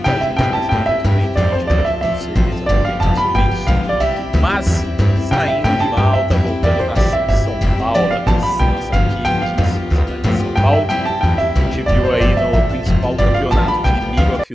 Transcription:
<<
  \new Staff \with { instrumentName = "Upright piano" } { \time 4/4 \key c \major \tempo 4 = 183 g''8 e''8 g''8 a''8 g''8 e''4 r8 | d''8 c''8 d''8 e''8 e''4. r8 | d''8 f''8 a''8 b''8 g''4 \tuplet 3/2 { f''4 d''8 } | e''2. r4 |
g''8 e''8 g''8 a''8 g''8 e''4 r8 | d''8 c''8 d''8 e''8 e''4. r8 | d''8 f''8 a''8 b''8 g''4 f''4 | g''8 f''8 f''2 r4 |
g''8 e''8 g''8 a''8 g''8 e''4 r8 | d''8 c''8 d''8 e''8 e''4. r8 | d''8 f''8 a''8 b''8 g''4 \tuplet 3/2 { f''4 d''8 } | }
  \new Staff \with { instrumentName = "Steel-string acoustic guitar" } { \time 4/4 \key c \major <c g c' e' g'>8 <c' e' g'>8 <c g c' e' g'>8 <c' e' g'>8 <g c' e' g'>8 <c' e' g'>8 <c g c' e' g'>8 <c' e' g'>8 | <f c' f' a'>8 <c' f' a'>8 <f c' f' a'>8 <c' f' a'>8 <f c' f' a'>8 <c' f' a'>8 <f c' f' a'>8 <c' f' a'>8 | <g, d f b f' g'>8 <f b f' g'>8 <g, d f b f' g'>8 <f b f' g'>8 <f b f' g'>8 <f b f' g'>8 <g, d f b f' g'>8 <f b f' g'>8 | <c g c' e' g'>8 <c' e' g'>8 <c g c' e' g'>8 <c' e' g'>8 <g c' e' g'>8 <c' e' g'>8 <c g c' e' g'>8 <c' e' g'>8 |
<c g c' e' g'>8 <c' e' g'>8 <c g c' e' g'>8 <c' e' g'>8 <g c' e' g'>8 <c' e' g'>8 <c g c' e' g'>8 <c' e' g'>8 | <c g c' e' g'>8 <c' e' g'>8 <c g c' e' g'>8 <c' e' g'>8 <g c' e' g'>8 <c' e' g'>8 <c g c' e' g'>8 <c' e' g'>8 | <g, d f b f' g'>8 <f b f' g'>8 <g, d f b f' g'>8 <f b f' g'>8 <f b f' g'>8 <f b f' g'>8 <g, d f b f' g'>8 <f b f' g'>8 | <g, d f b f' g'>8 <f b f' g'>8 <g, d f b f' g'>8 <f b f' g'>8 <f b f' g'>8 <f b f' g'>8 <g, d f b f' g'>8 <f b f' g'>8 |
<c g c' e' g'>8 <c' e' g'>8 <c g c' e' g'>8 <c' e' g'>8 <g c' e' g'>8 <c' e' g'>8 <c g c' e' g'>8 <c' e' g'>8 | <f c' f' a'>8 <c' f' a'>8 <f c' f' a'>8 <c' f' a'>8 <f c' f' a'>8 <c' f' a'>8 <f c' f' a'>8 <c' f' a'>8 | <g, d f b f' g'>8 <f b f' g'>8 <g, d f b f' g'>8 <f b f' g'>8 <f b f' g'>8 <f b f' g'>8 <g, d f b f' g'>8 <f b f' g'>8 | }
  \new Staff \with { instrumentName = "Upright bass" } { \clef bass \time 4/4 \key c \major c8 r8 b,8 r8 a,8 r8 g,8 r8 | f,8 r8 d,8 r8 c,8 r8 a,,8 r8 | g,,8 r8 f,,8 r8 g,,8 r8 b,,8 r8 | c,8 r8 d,8 r8 e,8 r8 g,8 r8 |
c8 r8 a,8 r8 g,8 r8 f,8 r8 | e,8 r8 a,,8 r8 g,,8 r8 f,,8 r8 | g,,8 r8 a,,8 r8 b,,8 r8 g,,8 r8 | g,8 r8 f,8 r8 d,8 r8 a,8 r8 |
g,8 r8 f,8 r8 e,8 r8 c,8 r8 | f,,8 r8 g,,8 r8 a,,8 r8 f,,8 r8 | g,,8 r8 a,,8 r8 b,,8 r8 d,8 r8 | }
>>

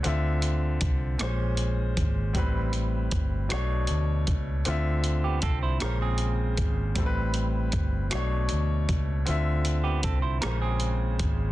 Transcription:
<<
  \new Staff \with { instrumentName = "Clean electric guitar" } { \time 6/8 \key d \dorian \tempo 4. = 52 r2. | r2. | r8. <b g'>16 <c' a'>16 <e' c''>16 <des' bes'>16 <c' aes'>4~ <c' aes'>16 | r2. |
r8. <b g'>16 <c' a'>16 <e' c''>16 <des' bes'>16 <c' aes'>4~ <c' aes'>16 | }
  \new Staff \with { instrumentName = "Grand piano" } { \time 6/8 \key d \dorian <d c' f' e''>4. <bes, aes des' c''>4. | <a, g c' b'>4. <b, a d' cis''>4. | <d c' f' e''>4. <bes, des aes c''>4. | <a, g c' a' b'>4. <b, a d' cis''>4. |
<d c' f' e''>4. <bes, des aes c''>4. | }
  \new Staff \with { instrumentName = "Fingered electric bass" } { \clef bass \time 6/8 \key d \dorian d,4 c,8 bes,,4 aes,,8 | a,,4 g,,8 b,,8 d,8 cis,8 | d,4 c,8 bes,,4 aes,,8 | a,,4 g,,8 b,,8 d,8 cis,8 |
d,4 c,8 bes,,4 aes,,8 | }
  \new DrumStaff \with { instrumentName = "Drums" } \drummode { \time 6/8 hh8 hh8 <hh bd>8 <hh ss>8 hh8 <hh bd>8 | <hh bd>8 hh8 <hh bd>8 <hh ss>8 hh8 <hh bd>8 | hh8 hh8 <hh bd>8 <hh ss>8 hh8 <hh bd>8 | <hh bd>8 hh8 <hh bd>8 <hh ss>8 hh8 <hh bd>8 |
hh8 hh8 <hh bd>8 <hh ss>8 hh8 <hh bd>8 | }
>>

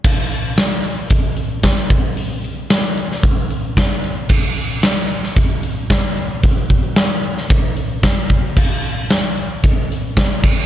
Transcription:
\new DrumStaff \with { instrumentName = "Drums" } \drummode { \time 4/4 \tempo 4 = 113 <cymc bd>8 hho8 <hho sn>8 hho8 <hho bd>8 hho8 <hho bd sn>8 <hho bd>8 | hho8 hho8 <hho sn>8 hho16 sn16 <hho bd>8 hho8 <hho bd sn>8 hho8 | <cymc bd>8 hho8 <hho sn>8 hho16 sn16 <hho bd>8 hho8 <hho bd sn>8 hho8 | <hho bd>8 <hho bd>8 <hho sn>8 hho16 sn16 <hho bd>8 hho8 <hho bd sn>8 <hho bd>8 |
<cymc bd>8 hho8 <hho sn>8 hho8 <hho bd>8 hho8 <hho bd sn>8 <cymc bd>8 | }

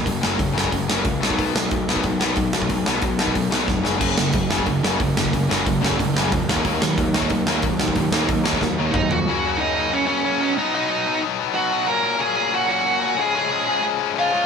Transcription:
<<
  \new Staff \with { instrumentName = "Lead electric guitar" } { \time 4/4 \key fis \major \tempo 4 = 183 r1 | r1 | r1 | r1 |
r1 | r1 | r2. <dis' dis''>8 <fis' fis''>8~ | <fis' fis''>4 <dis' dis''>4 <cis' cis''>8 <cis' cis''>4. |
<dis' dis''>8 <dis' dis''>4. r4 <fis' fis''>4 | <ais' ais''>4 <gis' gis''>4 <fis' fis''>8 <fis' fis''>4. | <gis' gis''>8 <gis' gis''>4. r4 <eis' eis''>4 | }
  \new Staff \with { instrumentName = "Distorted electric guitar" } { \clef bass \time 4/4 \key fis \major <fis, cis>8 <fis, cis fis>8 <fis, cis>8 <fis, cis fis>8 <fis, cis>8 <fis, cis fis>8 <fis, cis>8 <b, fis b>8 | <b, fis b>8 <b, fis>8 <b, fis>8 <b, fis b>8 <b, fis>8 <b, fis b>8 <b, fis>8 <b, fis>8 | <b, fis>8 <b, fis b>8 <b, fis>8 <b, fis b>8 <b, fis>8 <b, fis b>8 <b, fis>8 <fis, cis fis>8 | <fis, cis fis>8 <fis, cis>8 <fis, cis>8 <fis, cis fis>8 <fis, cis>8 <fis, cis fis>8 <fis, cis>8 <fis, cis>8 |
<fis, cis>8 <fis, cis fis>8 <fis, cis>8 <fis, cis fis>8 <fis, cis>8 <fis, cis fis>8 <fis, cis>8 <dis fis ais>8 | <dis fis ais>8 <dis fis>8 <dis fis>8 <dis fis ais>8 <dis fis>8 <dis fis ais>8 <dis fis>8 <dis fis>8 | <dis fis>8 <dis fis ais>8 <dis fis>8 <dis fis ais>8 <dis fis>8 <dis fis ais>8 <dis fis>8 <dis fis>8 | <fis, cis fis ais cis'>8 <fis, cis fis ais cis'>8 <fis, cis fis ais cis'>8 <fis, cis fis ais cis'>8 <fis, cis fis ais cis'>8 <fis, cis fis ais cis'>8 <fis, cis fis ais cis'>8 <b, fis b dis'>8 |
<b, fis b dis'>8 <b, fis b dis'>8 <b, fis b dis'>8 <b, fis b dis'>8 <b, fis b dis'>8 <b, fis b dis'>8 <b, fis b dis'>8 <b, fis b dis'>8 | <ais, fis ais cis'>8 <ais, fis ais cis'>8 <ais, fis ais cis'>8 <ais, fis ais cis'>8 <ais, fis ais cis'>8 <ais, fis ais cis'>8 <ais, fis ais cis'>8 <ais, fis ais cis'>8 | <cis eis gis cis'>8 <cis eis gis cis'>8 <cis eis gis cis'>8 <cis eis gis cis'>8 <cis eis gis cis'>8 <cis eis gis cis'>8 <cis eis gis cis'>8 <cis eis gis cis'>8 | }
  \new Staff \with { instrumentName = "Distorted electric guitar" } { \clef bass \time 4/4 \key fis \major r1 | r1 | r1 | <fis, cis fis>8 <fis, cis>8 <fis, cis>8 <fis, cis fis>8 <fis, cis>8 <fis, cis fis>8 <fis, cis>8 <fis, cis>8 |
<fis, cis>8 <fis, cis fis>8 <fis, cis>8 <fis, cis fis>8 <fis, cis>8 <fis, cis fis>8 <fis, cis>8 <dis ais dis'>8 | <dis ais dis'>8 <dis ais>8 <dis ais>8 <dis ais dis'>8 <dis ais>8 <dis ais dis'>8 <dis ais>8 <dis ais>8 | <dis ais>8 <dis ais dis'>8 <dis ais>8 <dis ais dis'>8 <dis ais>8 <dis ais dis'>8 <dis ais>8 <dis ais>8 | r1 |
r1 | r1 | r1 | }
  \new Staff \with { instrumentName = "Picked electric bass" } { \clef bass \time 4/4 \key fis \major fis,,8 fis,,8 fis,,8 fis,,8 fis,,8 fis,,8 cis,8 b,,8 | b,,8 b,,8 b,,8 b,,8 b,,8 b,,8 b,,8 b,,8 | b,,8 b,,8 b,,8 b,,8 b,,8 b,,8 eis,,8 fis,,8 | fis,,8 fis,,8 fis,,8 fis,,8 fis,,8 fis,,8 fis,,8 fis,,8 |
fis,,8 fis,,8 fis,,8 fis,,8 fis,,8 fis,,8 eis,8 dis,8 | dis,8 dis,8 dis,8 dis,8 dis,8 dis,8 dis,8 dis,8 | dis,8 dis,8 dis,8 dis,8 dis,8 dis,8 dis,8 eis,8 | r1 |
r1 | r1 | r1 | }
  \new DrumStaff \with { instrumentName = "Drums" } \drummode { \time 4/4 <hho bd>8 sn8 <hho bd>8 sn16 bd16 <hho bd>8 sn8 <hho bd>8 sn16 bd16 | <hho bd>8 sn8 <hho bd>8 sn16 bd16 <hho bd>8 sn8 <hho bd>8 sn16 bd16 | <hho bd>8 sn8 <hho bd>8 sn16 bd16 <hho bd>8 sn8 <bd sn>8 sn8 | <cymc bd>8 sn8 <hho bd>8 sn16 bd16 <hho bd>8 sn8 <hho bd>8 sn16 bd16 |
<hho bd>8 sn8 <hho bd>8 sn16 bd16 <hho bd>8 sn8 <hho bd>8 sn16 bd16 | <hho bd>8 sn8 <hho bd>8 sn16 bd16 <hho bd>8 sn8 <hho bd>8 sn16 bd16 | <hho bd>8 sn8 <hho bd>8 sn16 bd16 <bd sn>4 <bd toml>8 tomfh8 | r4 r4 r4 r4 |
r4 r4 r4 r4 | r4 r4 r4 r4 | r4 r4 r4 r4 | }
>>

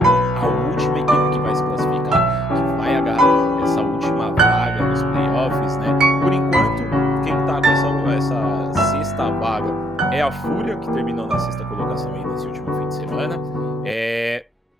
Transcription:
<<
  \new Staff \with { instrumentName = "Grand piano" } { \time 4/4 \key b \minor \tempo 4 = 53 <b' b''>4 <d'' d'''>4 <e'' e'''>4 <b' b''>4 | <fis'' fis'''>4. <cis''' cis''''>8 <b'' b'''>4 <a'' a'''>4 | <e'' e'''>4 <fis'' fis'''>4 <d'' d'''>4. r8 | }
  \new Staff \with { instrumentName = "Grand piano" } { \time 4/4 \key b \minor \tuplet 3/2 { b,,8 <d b fis'>8 <d b fis'>8 <d b fis'>8 <d b fis'>8 <d b fis'>8 b,,8 <e cis' g'>8 <e cis' g'>8 <e cis' g'>8 <e cis' g'>8 <e cis' g'>8 } | \tuplet 3/2 { ais,,8 <cis cis' fis'>8 <cis cis' fis'>8 <cis cis' fis'>8 <cis cis' fis'>8 <cis cis' fis'>8 a,,8 <cis cis' fis'>8 <cis cis' fis'>8 <cis cis' fis'>8 <cis cis' fis'>8 <cis cis' fis'>8 } | \tuplet 3/2 { g,,8 <e b g'>8 <e b g'>8 fis,,8 <e ais g'>8 <e ais g'>8 b,,8 <d b fis'>8 <d b fis'>8 <d b fis'>8 <d b fis'>8 <d b fis'>8 } | }
>>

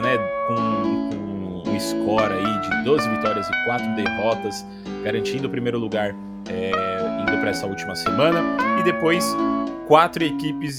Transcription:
<<
  \new Staff \with { instrumentName = "Clean electric guitar" } { \time 4/4 \key a \mixolydian \tempo 4 = 112 cis''4. r2 r8 | d''8 e''8 fis''8 d''8 e''8 fis''4 g''8~ | g''8 r2. r8 | r8 e''4 fis''4. e''8 d''8 |
cis''2 r2 | }
  \new Staff \with { instrumentName = "Steel-string acoustic guitar" } { \time 4/4 \key a \mixolydian << { r4 <e a cis' e'>8 <cis' e'>8 r4 <e a cis' e'>4 | r4 <d a d' fis'>4 r2 | r4 <d g b g'>4 r2 | r4 <e a cis' e'>8 <cis' e'>8 r4 <e a cis' e'>8 <cis' e'>8 |
r4 <e a cis' e'>8 <cis' e'>8 r2 | } \\ { a,2 e,2 | d2 b,4 a,4 | g,2 fis,4 g,4 | a,2 e,2 |
a,2 b,4 cis4 | } >> }
>>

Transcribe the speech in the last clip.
né, com, com um score aí de 12 vitórias e 4 derrotas, garantindo o primeiro lugar é, indo para essa última semana. E depois quatro equipes